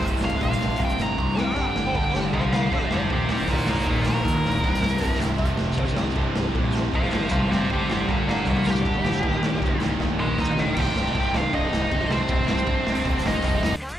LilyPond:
<<
  \new Staff \with { instrumentName = "Lead electric guitar" } { \time 4/4 \key c \minor \tempo 4 = 156 << { r8 f''8 f''4 g''8 bes''4 g''8~ | g''4 g''8 r8 f''8 f''8 f''8 c''8 | c''8 c''8 bes'8 bes'8 bes'8 bes'4.~ | bes'4. r2 r8 |
r2 f''8 f''8 f''8 c''8 | c''8 c''8 bes'8 bes'8 bes'8 g'4.~ | g'4. r4 c'''8 bes''8 g''8 | r1 |
r1 | } \\ { r1 | r2 c''8 c''8 c''8 g'8 | g'8 g'8 f'8 f'8 f'8 r4. | r1 |
r2 c''8 c''8 c''8 g'8 | g'8 g'8 f'8 f'8 f'8 r4. | r2 r8 <ees' ees''>4. | <g' g''>4. <f' f''>8 <ees' ees''>4. <c' c''>8~ |
<c' c''>2~ <c' c''>8 <ees' ees''>4. | } >> }
  \new Staff \with { instrumentName = "Distorted electric guitar" } { \clef bass \time 4/4 \key c \minor <c, g, c>1 | <g, d g>1 | <ees, bes, ees>1 | <c, g, c>1 |
<c, g, c>1 | <g, d g>1 | <ees, bes, ees>1 | r1 |
r1 | }
  \new Staff \with { instrumentName = "Overdriven electric guitar" } { \clef bass \time 4/4 \key c \minor <c, g, c>4 <c, g, c>8 <c, g, c>8 <c, g, c>4 <c, g, c>8 <c, g, c>8 | <g, d g>4 <g, d g>8 <g, d g>8 <g, d g>4 <g, d g>8 <g, d g>8 | <ees, bes, ees>4 <ees, bes, ees>8 <ees, bes, ees>8 <ees, bes, ees>4 <ees, bes, ees>8 <ees, bes, ees>8 | <c, g, c>4 <c, g, c>8 <c, g, c>8 <c, g, c>4 <c, g, c>8 <c, g, c>8 |
<c, g, c>4 <c, g, c>8 <c, g, c>8 <c, g, c>4 <c, g, c>8 <c, g, c>8 | <g, d g>4 <g, d g>8 <g, d g>8 <g, d g>4 <g, d g>8 <g, d g>8 | <ees, bes, ees>4 <ees, bes, ees>8 <ees, bes, ees>8 <ees, bes, ees>4 <ees, bes, ees>8 <ees, bes, ees>8 | <c, g, c>8 <c, g, c>8 <c, g, c>8 <c, g, c>8 <c, g, c>8 <c, g, c>8 <c, g, c>8 <c, g, c>8 |
<c, g, c>8 <c, g, c>8 <c, g, c>8 <c, g, c>8 <c, g, c>8 <c, g, c>8 <c, g, c>8 <c, g, c>8 | }
  \new Staff \with { instrumentName = "Overdriven electric guitar" } { \clef bass \time 4/4 \key c \minor <c, g, c>4 <c, g, c>8 <c, g, c>8 <c, g, c>4 <c, g, c>8 <c, g, c>8 | <g, d g>4 <g, d g>8 <g, d g>8 <g, d g>4 <g, d g>8 <g, d g>8 | <ees, bes, ees>4 <ees, bes, ees>8 <ees, bes, ees>8 <ees, bes, ees>4 <ees, bes, ees>8 <ees, bes, ees>8 | <c, g, c>4 <c, g, c>8 <c, g, c>8 <c, g, c>4 <c, g, c>8 <c, g, c>8 |
<c, g, c>4 <c, g, c>8 <c, g, c>8 <c, g, c>4 <c, g, c>8 <c, g, c>8 | <g, d g>4 <g, d g>8 <g, d g>8 <g, d g>4 <g, d g>8 <g, d g>8 | <ees, bes, ees>4 <ees, bes, ees>8 <ees, bes, ees>8 <ees, bes, ees>4 <ees, bes, ees>8 <ees, bes, ees>8 | <c, g, c>8 <c, g, c>8 <c, g, c>8 <c, g, c>8 <c, g, c>8 <c, g, c>8 <c, g, c>8 <c, g, c>8 |
<c, g, c>8 <c, g, c>8 <c, g, c>8 <c, g, c>8 <c, g, c>8 <c, g, c>8 <c, g, c>8 <c, g, c>8 | }
  \new Staff \with { instrumentName = "Picked electric bass" } { \clef bass \time 4/4 \key c \minor c,,4 bes,,4 c,,8 g,,8 c,8 c,,8 | g,,8 g,,8 g,,8 g,,8 c,8 c,8 d,,8 f,,8 | ees,,4 c,,4 ees,,8 bes,,8 ees,8 ees,,8 | c,,8 c,,8 c,,8 c,,8 f,,8 f,,8 g,,8 c,,8 |
c,,4 bes,,4 c,,8 g,,8 c,8 fis,,8 | g,,8 g,,8 g,,8 g,,8 c,8 c,8 d,,8 g,,8 | ees,,4 c,,4 ees,,8 bes,,8 ees,8 ees,,8 | c,,8 c,,8 c,,8 c,,8 c,,8 c,,8 c,,8 c,8 |
c,,8 c,,8 c,,4 c,,8 g,,8 f,,8 f,,8 | }
  \new DrumStaff \with { instrumentName = "Drums" } \drummode { \time 4/4 <cymc bd>8 sn8 <cymc bd>8 sn8 <cymc bd>8 sn8 <cymc bd>8 sn8 | <cymc bd>8 sn8 <cymc bd>8 sn8 <cymc bd>8 sn8 <cymc bd>8 sn8 | <cymc bd>8 sn8 <cymc bd>8 sn8 <cymc bd>8 sn8 <cymc bd>8 sn8 | <cymc bd>8 sn8 <cymc bd>8 sn8 <cymc bd>8 sn8 <cymc bd>8 sn8 |
<cymc bd>8 sn8 <cymc bd>8 sn8 <cymc bd>8 sn8 <cymc bd>8 sn8 | <cymc bd>8 sn8 <cymc bd>8 sn8 <cymc bd>8 sn8 <cymc bd>8 sn8 | <cymc bd>8 sn8 <cymc bd>8 sn8 <bd sn>4 <bd sn>8 sn8 | <cymc bd>8 sn8 <cymc bd>8 sn8 <cymc bd>8 sn8 <cymc bd>8 sn8 |
<cymc bd>8 sn8 <cymc bd>8 sn8 <cymc bd>8 sn8 <cymc bd>8 sn8 | }
>>